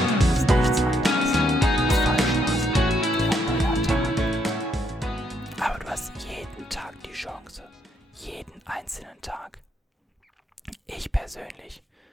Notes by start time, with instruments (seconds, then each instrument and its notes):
Already playing: analog synth pad B2 C#3 F#3 C#4 F#4, lead electric guitar B3, grand piano B3 C#4 F#4 C#5
0.08 closed hi-hat
0.21 fretless electric bass E2, kick, open hi-hat
0.36 fretless electric bass C2, closed hi-hat
0.48 fretless electric bass B1, grand piano B2 G#3 D#4 F#4 B4, analog synth pad D#3 G#3 B3, kick, closed hi-hat
0.64 closed hi-hat
0.77 fretless electric bass B1, closed hi-hat
0.93 closed hi-hat
1.05 lead electric guitar C#4, snare, clap, closed hi-hat, tambourine
1.21 closed hi-hat
1.34 fretless electric bass D#2, lead electric guitar C#4, clap, closed hi-hat
1.49 closed hi-hat
1.61 grand piano G#3 D#4 F#4 G#4, lead electric guitar D#4, kick, closed hi-hat
1.78 fretless electric bass B1, closed hi-hat
1.90 grand piano G#3 D4 F#4 B4, lead electric guitar D#4, kick, closed hi-hat
1.98 grand piano D#4
2.06 fretless electric bass B1, closed hi-hat
2.19 fretless electric bass B1, snare, clap, closed hi-hat, tambourine
2.35 closed hi-hat
2.47 fretless electric bass A#1, open hi-hat
2.63 closed hi-hat
2.74 fretless electric bass A1, grand piano A2 A3 C#4 E4 C#5, analog synth pad C#3 E3 A3 E4 A4, lead electric guitar F#4, kick, closed hi-hat
2.91 closed hi-hat
3.03 lead electric guitar E4, closed hi-hat
3.19 fretless electric bass A1, closed hi-hat
3.32 snare, clap, closed hi-hat, tambourine
3.48 fretless electric bass B1, closed hi-hat
3.60 kick, closed hi-hat
3.76 fretless electric bass A1, closed hi-hat
3.89 fretless electric bass B1, grand piano A3 C#4 E4 C#5, kick, closed hi-hat
4.05 closed hi-hat
4.17 fretless electric bass A1, grand piano A3 C#4 E4 C#5 E5, kick, closed hi-hat
4.33 closed hi-hat
4.45 fretless electric bass A2, grand piano F#5, snare, clap, closed hi-hat, tambourine
4.61 grand piano G#5, closed hi-hat
4.74 fretless electric bass G#2, kick, open hi-hat
4.89 fretless electric bass A1, closed hi-hat
5.02 fretless electric bass G#1, grand piano G#2 G#3 E4 F#4 B4, analog synth pad F#3 G#3 B3 F#4, lead electric guitar B3, kick, closed hi-hat
5.18 closed hi-hat
5.30 fretless electric bass G#1, closed hi-hat
5.46 closed hi-hat
5.58 snare, clap, closed hi-hat, tambourine
5.74 closed hi-hat
5.86 fretless electric bass B1, lead electric guitar B3, clap, closed hi-hat
6.02 closed hi-hat
6.15 grand piano G#3 E4 F#4 C#5, kick, closed hi-hat
6.30 fretless electric bass G#1, closed hi-hat
6.43 grand piano G#3 E4 F#4 C#5, kick, closed hi-hat
6.59 fretless electric bass G#1, lead electric guitar C#4, closed hi-hat
6.71 fretless electric bass G#1, snare, clap, closed hi-hat, tambourine
6.87 closed hi-hat
7.00 fretless electric bass F1, lead electric guitar B3, open hi-hat
7.16 closed hi-hat
7.28 fretless electric bass E1, analog synth pad B2 E4 G#4, grand piano E3 G#3 B3 E4 B4, horn section E3 G#3 B3 G#4, lead electric guitar D#4, kick, closed hi-hat
7.44 closed hi-hat
7.57 lead electric guitar C#4, closed hi-hat
7.72 fretless electric bass E1, horn section E3 G#3 B3 G#4, closed hi-hat
7.85 snare, clap, closed hi-hat, tambourine
8.01 fretless electric bass F#1, closed hi-hat
8.13 horn section E3 G#3 B3 G#4, lead electric guitar B3, kick, closed hi-hat
8.29 fretless electric bass E1, closed hi-hat
8.42 fretless electric bass F#1, grand piano G#3 B3 E4 B4, kick, closed hi-hat
8.57 closed hi-hat
8.70 fretless electric bass E1, grand piano G#3 B3 E4 B4, kick, closed hi-hat
8.86 closed hi-hat
8.90 lead electric guitar A3
8.98 fretless electric bass E2, snare, clap, closed hi-hat, tambourine
9.14 closed hi-hat
9.27 fretless electric bass C#2, kick, open hi-hat
9.42 fretless electric bass F1, closed hi-hat